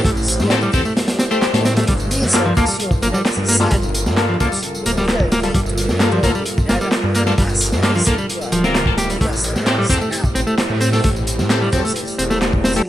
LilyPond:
<<
  \new Staff \with { instrumentName = "Analog synth pad" } { \time 4/4 \key g \dorian \tempo 4 = 131 <a e' g' c''>1 | <g f' a' bes'>1~ | <g f' a' bes'>1~ | <g f' a' bes'>1~ |
<g f' a' bes'>1 | <a e' g' c''>1~ | <a e' g' c''>1 | }
  \new Staff \with { instrumentName = "Synth stab" } { \time 4/4 \key g \dorian r4 <c' g' a'>16 r16 <c' g' a'>16 r4 <c' g' c''>8 <c' g' a'>16 r8 | r4 <bes f' a'>16 r16 <bes f' a'>16 r2 <bes f' a'>16 | r4 <bes f' a'>16 r16 <bes f' a'>16 r2 <bes f' a'>16 | r4 <bes f' a'>16 r16 <bes f' a'>16 r2 <bes f' a'>16 |
r4 <bes f' a'>16 r16 <bes f' a'>16 r4 <bes f' bes'>8 <bes f' a'>16 r8 | r4 <c' g' a'>16 r16 <c' g' a'>16 r2 <c' g' a'>16 | r4 <c' g' a'>16 r16 <c' g' a'>16 r2 <c' g' a'>16 | }
  \new Staff \with { instrumentName = "Clean electric guitar" } { \time 4/4 \key g \dorian a16 r8. c'16 g16 c'16 a16 r8 c'16 a16 r8 c'16 a16 | g16 r8. bes16 f16 bes16 g16 r8 bes16 g16 r8 bes16 g16 | g16 r8. bes16 f16 bes16 g16 r8 bes16 g16 r8 bes16 g16 | g16 r8. bes16 f16 bes16 g16 r8 bes16 g16 r8 bes16 g16 |
g16 r8. bes16 f16 bes16 g16 r8 f16 c'16 r8 g'16 g16 | a16 r8. c'16 g16 c'16 a16 r8 c'16 a16 r8 c'16 a16 | a16 r8. c'16 g16 c'16 a16 r8 c'16 a16 r8 c'16 a16 | }
  \new Staff \with { instrumentName = "Detuned saw bass" } { \clef bass \time 4/4 \key g \dorian a,,8. a,8. e,16 r4. a,8. | g,,8. g,8. d,16 r8. g,,16 r8 g,8. | g,,8. g,8. d,16 r8. d,,4. | g,,8. g,8. d,16 r8. g,,16 r8 g,8. |
g,,8. g,8. d,16 r8. d,,4. | a,,8. a,8. e,16 r8. a,,16 r8 a,8. | a,,8. a,8. e,16 r8. e,,4. | }
  \new DrumStaff \with { instrumentName = "Drums" } \drummode { \time 4/4 <hh bd tamb>16 tamb16 <hh tamb>16 <sn tamb>16 <hc hh sn tamb>16 tamb16 <hh bd tamb>16 tamb16 <hh sn tamb>16 <hh sn tamb>16 <hh sn tamb>16 tamb16 <hc hh sn tamb>16 <hh sn tamb>16 <hh sn tamb>16 <hh sn tamb>16 | <hh bd tamb>16 tamb16 <hh tamb>16 <sn tamb>16 <hc hh sn tamb>8 <hh bd tamb>16 tamb16 <hh tamb>16 <bd tamb>16 <hh tamb>16 tamb16 <hc hh sn tamb>8 <hh tamb>16 <sn tamb>16 | <hh bd tamb>16 tamb16 <hh tamb>16 <sn tamb>16 <hc hh sn tamb>8 <hh bd tamb>16 tamb16 <hh tamb>16 tamb16 <hh tamb>16 <sn tamb>16 <hc hh sn tamb>16 bd16 <hh sn tamb>16 <hh tamb>16 | <hh bd tamb>16 tamb16 <hh tamb>16 <sn tamb>16 <hc hh sn tamb>8 <hh bd tamb>16 tamb16 <hh tamb>16 <bd tamb>16 <hh sn tamb>16 tamb16 <hc hh sn tamb>8 <hh tamb>16 <sn tamb>16 |
<hh bd tamb>16 tamb16 <hh tamb>16 <sn tamb>16 <hc hh sn tamb>16 tamb16 <hh bd tamb>16 tamb16 <hh tamb>16 tamb16 <hh tamb>16 <sn tamb>16 <hc hh sn tamb>16 bd16 <hh sn tamb>16 <hh tamb>16 | <hh bd tamb>16 tamb16 <hh tamb>16 <sn tamb>16 <hc hh sn tamb>8 <hh bd tamb>16 tamb16 <hh tamb>16 <bd tamb>16 <hh tamb>16 tamb16 <hc hh sn tamb>8 <hh tamb>16 <sn tamb>16 | <hh bd tamb>16 tamb16 <hh tamb>16 <sn tamb>16 <hc hh sn tamb>8 <hh bd tamb>16 tamb16 <hh tamb>16 tamb16 <hh tamb>16 <sn tamb>16 <hc hh sn tamb>16 bd16 <hh sn tamb>16 <hh tamb>16 | }
>>